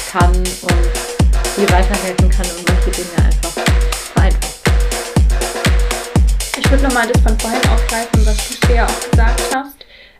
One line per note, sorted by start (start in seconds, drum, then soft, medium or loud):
0.09 closed hi-hat soft
0.20 kick loud
0.20 closed hi-hat medium
0.34 closed hi-hat soft
0.45 closed hi-hat medium
0.45 open hi-hat loud
0.70 kick loud
0.70 snare loud
0.70 clap loud
0.70 closed hi-hat medium
0.83 closed hi-hat soft
0.95 snare soft
0.95 closed hi-hat medium
0.95 open hi-hat loud
1.08 closed hi-hat soft
1.19 kick loud
1.19 closed hi-hat medium
1.33 snare soft
1.33 closed hi-hat soft
1.44 snare soft
1.44 closed hi-hat medium
1.44 open hi-hat loud
1.58 snare soft
1.69 kick loud
1.69 snare loud
1.69 clap loud
1.69 closed hi-hat medium
1.83 closed hi-hat soft
1.94 finger snap medium
1.94 snare soft
1.94 closed hi-hat medium
1.94 open hi-hat loud
2.07 closed hi-hat soft
2.18 kick loud
2.18 closed hi-hat medium
2.32 closed hi-hat medium
2.32 closed hi-hat soft
2.44 closed hi-hat medium
2.44 open hi-hat loud
2.57 closed hi-hat soft
2.68 kick loud
2.68 snare loud
2.68 clap loud
2.68 closed hi-hat medium
2.82 closed hi-hat soft
2.93 closed hi-hat medium
2.93 open hi-hat loud
3.18 kick loud
3.18 closed hi-hat medium
3.31 closed hi-hat soft
3.31 closed hi-hat medium
3.43 closed hi-hat medium
3.43 open hi-hat loud
3.57 snare soft
3.67 kick loud
3.67 snare loud
3.67 clap loud
3.67 closed hi-hat medium
3.81 closed hi-hat medium
3.92 finger snap medium
3.92 closed hi-hat medium
3.92 open hi-hat loud
4.06 closed hi-hat soft
4.17 kick loud
4.17 closed hi-hat medium
4.31 closed hi-hat medium
4.42 closed hi-hat medium
4.42 open hi-hat loud
4.66 kick loud
4.66 snare loud
4.66 clap loud
4.66 closed hi-hat medium
4.80 closed hi-hat medium
4.91 snare soft
4.91 closed hi-hat medium
4.91 open hi-hat loud
5.05 closed hi-hat soft
5.16 kick loud
5.16 closed hi-hat medium
5.30 snare soft
5.30 closed hi-hat medium
5.41 snare soft
5.41 closed hi-hat medium
5.41 open hi-hat loud
5.54 snare soft
5.66 kick loud
5.66 snare loud
5.66 clap loud
5.66 closed hi-hat medium
5.79 closed hi-hat medium
5.91 finger snap medium
5.91 snare soft
5.91 closed hi-hat medium
5.91 open hi-hat loud
6.04 closed hi-hat soft
6.16 kick loud
6.16 closed hi-hat medium
6.27 closed hi-hat soft
6.27 closed hi-hat medium
6.40 closed hi-hat medium
6.40 open hi-hat loud
6.54 finger snap medium
6.54 closed hi-hat soft
6.64 kick loud
6.64 snare loud
6.64 clap loud
6.64 closed hi-hat medium
6.78 closed hi-hat medium
6.90 closed hi-hat medium
6.90 open hi-hat loud
7.03 closed hi-hat soft
7.14 kick loud
7.14 closed hi-hat medium
7.28 closed hi-hat medium
7.28 closed hi-hat soft
7.39 closed hi-hat medium
7.39 open hi-hat loud
7.53 snare soft
7.64 kick loud
7.64 snare loud
7.64 clap loud
7.64 closed hi-hat medium
7.78 closed hi-hat medium
7.89 finger snap medium
7.89 closed hi-hat medium
7.89 open hi-hat loud
8.02 closed hi-hat soft
8.13 kick loud
8.13 closed hi-hat medium
8.13 crash loud
8.27 closed hi-hat soft
8.38 closed hi-hat medium
8.38 open hi-hat loud
8.52 closed hi-hat medium
8.63 kick loud
8.63 snare loud
8.63 clap loud
8.63 closed hi-hat medium
8.88 snare soft
8.88 closed hi-hat medium
8.88 open hi-hat loud
9.01 closed hi-hat soft
9.01 closed hi-hat medium
9.13 kick loud
9.13 closed hi-hat medium
9.26 snare soft
9.38 snare soft
9.38 closed hi-hat medium
9.38 open hi-hat loud